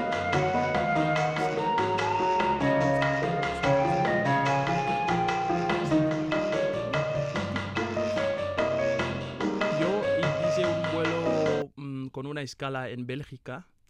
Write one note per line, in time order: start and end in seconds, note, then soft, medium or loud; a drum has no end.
0.00 0.26 B3 medium
0.00 0.26 B4 medium
0.00 0.26 D#5 medium
0.00 0.34 F5 medium
0.11 0.70 F#2 medium
0.11 high bongo soft
0.11 high conga soft
0.11 high timbale medium
0.11 short guiro medium
0.11 maracas medium
0.32 0.50 F#3 medium
0.32 0.50 F#4 medium
0.32 0.51 F#5 medium
0.32 0.76 F#5 loud
0.32 high bongo medium
0.32 high conga soft
0.32 low conga medium
0.32 high timbale medium
0.32 long guiro medium
0.32 claves medium
0.32 maracas medium
0.54 0.88 B3 medium
0.54 0.88 B4 medium
0.54 0.88 D#5 medium
0.54 high conga soft
0.54 maracas soft
0.74 1.72 D#2 medium
0.74 1.18 F5 loud
0.74 high bongo soft
0.74 low bongo medium
0.74 high conga medium
0.74 high timbale medium
0.74 low timbale medium
0.74 short guiro medium
0.74 maracas soft
0.95 1.29 D#3 medium
0.95 1.29 D#4 medium
0.95 1.29 D#5 medium
0.95 high bongo soft
0.95 short guiro medium
0.95 maracas medium
1.15 1.57 F#5 medium
1.15 high bongo medium
1.15 high conga soft
1.15 high timbale medium
1.15 long guiro medium
1.15 claves medium
1.15 maracas medium
1.36 1.71 F#3 medium
1.36 1.71 F#4 medium
1.36 1.71 A#4 medium
1.36 high bongo soft
1.36 high conga soft
1.36 high timbale medium
1.36 maracas soft
1.56 1.96 A#5 medium
1.56 high bongo medium
1.56 high conga medium
1.56 low timbale medium
1.56 short guiro medium
1.56 maracas soft
1.77 2.16 G#1 medium
1.77 2.12 F#3 medium
1.77 2.12 F#4 medium
1.77 2.12 G#4 medium
1.77 high bongo soft
1.77 high conga soft
1.77 high timbale medium
1.77 short guiro medium
1.77 maracas medium
1.97 2.63 A#5 loud
1.97 high bongo medium
1.97 high conga soft
1.97 high timbale medium
1.97 long guiro medium
1.97 claves medium
1.97 maracas medium
2.18 2.38 C2 medium
2.18 2.53 F#3 medium
2.18 2.53 F#4 medium
2.18 2.53 G#4 medium
2.18 high conga soft
2.18 maracas soft
2.39 3.37 C#2 loud
2.39 high bongo soft
2.39 low bongo medium
2.39 high timbale medium
2.39 low timbale medium
2.39 short guiro medium
2.39 claves medium
2.39 maracas soft
2.60 2.77 C#3 medium
2.60 2.77 C#4 loud
2.60 2.78 C#5 medium
2.60 3.25 D#5 medium
2.60 high bongo soft
2.60 high conga medium
2.60 short guiro medium
2.60 maracas medium
2.81 3.15 C#3 medium
2.81 3.16 C#4 medium
2.81 3.16 C#5 medium
2.81 high bongo medium
2.81 high conga soft
2.81 long guiro medium
2.81 maracas medium
3.01 high conga soft
3.01 high timbale loud
3.01 claves medium
3.01 maracas soft
3.22 3.57 F3 medium
3.22 3.57 F4 medium
3.22 3.57 G#4 medium
3.22 3.66 F5 medium
3.22 high bongo medium
3.22 high conga medium
3.22 low timbale soft
3.22 short guiro medium
3.22 maracas soft
3.42 4.01 C#2 medium
3.42 high bongo soft
3.42 high conga soft
3.42 high timbale medium
3.42 short guiro medium
3.42 maracas medium
3.63 3.81 C#3 medium
3.63 3.81 C#4 medium
3.63 3.81 C#5 medium
3.63 4.08 G5 medium
3.63 high bongo medium
3.63 high conga soft
3.63 low conga medium
3.63 high timbale medium
3.63 long guiro medium
3.63 claves medium
3.63 maracas medium
3.84 4.18 F3 medium
3.84 4.19 F4 medium
3.84 4.19 G#4 medium
3.84 high conga soft
3.84 low conga medium
3.84 maracas soft
4.04 5.02 A#1 medium
4.04 4.29 D#5 medium
4.04 high bongo soft
4.04 low bongo medium
4.04 high conga medium
4.04 high timbale medium
4.04 low timbale medium
4.04 short guiro medium
4.04 maracas soft
4.25 4.59 C#3 loud
4.25 4.59 C#4 loud
4.25 4.60 C#5 loud
4.25 4.50 F5 medium
4.25 high bongo soft
4.25 short guiro medium
4.25 maracas medium
4.45 4.67 G#5 medium
4.45 high bongo medium
4.45 high timbale medium
4.45 long guiro medium
4.45 claves medium
4.45 maracas medium
4.66 5.01 F3 medium
4.66 5.01 F4 medium
4.66 5.01 G#4 medium
4.66 5.11 G#5 medium
4.66 high bongo soft
4.66 high conga soft
4.66 high timbale medium
4.66 maracas soft
4.87 high bongo medium
4.87 high conga medium
4.87 low timbale medium
4.87 short guiro medium
4.87 maracas soft
5.07 5.46 A#1 medium
5.07 5.42 F3 medium
5.07 5.42 F4 medium
5.07 5.42 G#4 medium
5.07 5.71 G5 medium
5.07 high bongo soft
5.07 high timbale medium
5.07 short guiro medium
5.07 maracas medium
5.28 high bongo medium
5.28 high timbale medium
5.28 long guiro medium
5.28 claves medium
5.28 maracas medium
5.49 5.69 D2 medium
5.49 5.83 F3 medium
5.49 5.83 F4 medium
5.49 5.84 G#4 medium
5.49 high conga soft
5.49 maracas soft
5.69 6.67 D#2 medium
5.69 high bongo soft
5.69 low bongo medium
5.69 high conga medium
5.69 high timbale medium
5.69 low timbale medium
5.69 short guiro medium
5.69 claves medium
5.69 maracas soft
5.84 low conga medium
5.90 6.08 D#3 medium
5.90 6.08 D#4 medium
5.90 6.08 D#5 medium
5.90 high bongo soft
5.90 short guiro medium
5.90 maracas medium
5.98 low conga medium
6.11 high bongo medium
6.11 high conga soft
6.11 high timbale medium
6.11 long guiro medium
6.11 maracas medium
6.31 6.90 G3 soft
6.31 6.91 D4 soft
6.31 6.91 F4 medium
6.31 6.52 D#5 medium
6.31 high bongo soft
6.31 high conga soft
6.31 high timbale medium
6.31 claves medium
6.31 maracas soft
6.52 6.73 C#5 medium
6.52 high bongo medium
6.52 high conga medium
6.52 high timbale medium
6.52 short guiro medium
6.52 maracas medium
6.72 7.31 A#1 medium
6.72 6.93 D5 medium
6.72 high bongo soft
6.72 high conga soft
6.72 short guiro medium
6.72 maracas soft
6.93 7.14 D#5 medium
6.93 high bongo medium
6.93 high conga soft
6.93 low conga medium
6.93 high timbale medium
6.93 long guiro medium
6.93 claves medium
6.93 maracas medium
7.14 7.72 D5 medium
7.14 high conga soft
7.14 low conga medium
7.14 maracas soft
7.34 8.31 G1 medium
7.34 high bongo soft
7.34 low bongo medium
7.34 high conga medium
7.34 high timbale medium
7.34 low timbale medium
7.34 short guiro medium
7.34 maracas medium
7.55 high bongo soft
7.55 high conga medium
7.55 high timbale medium
7.55 short guiro medium
7.55 maracas soft
7.75 8.03 A3 medium
7.75 8.04 A#3 medium
7.75 8.04 F4 medium
7.75 high bongo medium
7.75 high timbale medium
7.75 long guiro medium
7.75 claves medium
7.75 maracas medium
7.96 8.16 D#5 medium
7.96 high bongo soft
7.96 high conga soft
7.96 maracas soft
8.16 8.37 C#5 medium
8.16 high bongo medium
8.16 high conga medium
8.16 high timbale medium
8.16 short guiro medium
8.16 maracas medium
8.37 8.95 F#1 medium
8.37 8.57 D5 medium
8.37 high bongo soft
8.37 high conga soft
8.37 short guiro medium
8.37 maracas soft
8.57 9.36 C3 soft
8.57 9.36 A#3 soft
8.57 9.37 E4 medium
8.57 8.78 D#5 medium
8.57 high bongo medium
8.57 high conga soft
8.57 high timbale medium
8.57 long guiro medium
8.57 claves medium
8.57 maracas medium
8.78 9.36 C#5 medium
8.78 high conga soft
8.78 maracas soft
8.98 9.95 F1 medium
8.98 high bongo soft
8.98 low bongo medium
8.98 high conga medium
8.98 high timbale medium
8.98 low timbale medium
8.98 short guiro medium
8.98 claves medium
8.98 maracas medium
9.20 high bongo soft
9.20 high conga soft
9.20 short guiro medium
9.20 maracas soft
9.40 9.68 G3 medium
9.40 9.68 G#3 soft
9.40 9.68 A#3 medium
9.40 9.68 D#4 medium
9.40 high bongo medium
9.40 high conga soft
9.40 high timbale medium
9.40 long guiro medium
9.40 maracas medium
9.61 9.81 D#5 medium
9.61 high bongo soft
9.61 high timbale medium
9.61 claves medium
9.61 maracas soft
9.77 9.80 B4 soft
9.77 high conga medium
9.82 10.02 C5 medium
9.82 high bongo medium
9.82 high timbale medium
9.82 short guiro medium
9.82 maracas medium
10.02 10.60 G#1 medium
10.02 10.22 C#5 medium
10.02 high bongo soft
10.02 high conga soft
10.02 short guiro medium
10.02 maracas soft
10.23 10.42 D#5 medium
10.23 high bongo medium
10.23 high conga soft
10.23 low conga medium
10.23 high timbale loud
10.23 long guiro medium
10.23 claves medium
10.23 maracas medium
10.43 11.01 D#5 medium
10.43 high conga soft
10.43 maracas soft
10.64 11.61 G#1 medium
10.64 high bongo soft
10.64 low bongo medium
10.64 high conga medium
10.64 high timbale medium
10.64 short guiro medium
10.64 maracas medium
10.84 high bongo soft
10.84 high timbale medium
10.84 short guiro medium
10.84 maracas soft
11.04 high bongo medium
11.04 high conga soft
11.04 high timbale medium
11.04 long guiro medium
11.04 claves medium
11.04 maracas medium
11.21 11.62 F#3 soft
11.21 11.24 D5 soft
11.21 high conga soft
11.26 11.62 A#3 soft
11.26 11.62 C4 medium
11.26 11.46 D#5 medium
11.26 high bongo soft
11.26 maracas soft
11.46 11.62 C5 medium
11.46 high bongo medium
11.46 high conga medium
11.46 high timbale medium
11.46 short guiro medium
11.46 maracas medium